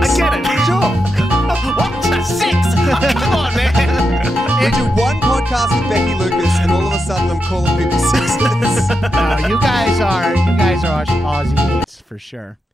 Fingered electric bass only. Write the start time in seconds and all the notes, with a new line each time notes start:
0.08 A#1
0.58 A#2
0.94 G1
1.31 A#1
1.67 G1
2.03 F1
2.52 F2
2.89 D2
3.26 F1
3.62 D2
3.99 A#1
4.48 A#2
4.85 G1
5.22 A#1
5.59 F#1
5.95 F1
6.44 F2
6.81 D2
7.18 F1
7.55 D2
7.91 A#1
8.40 A#2
8.77 G1
9.13 A#1
9.50 G1
9.87 F1
10.35 F2
10.71 D2
11.08 F1
11.45 D2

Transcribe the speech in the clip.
I get it. Sure. what a six? Oh, come on, man. we do one podcast with Becky Lucas, and all of a sudden, I'm calling people sixes. no, you guys are you guys are Aussie eights for sure.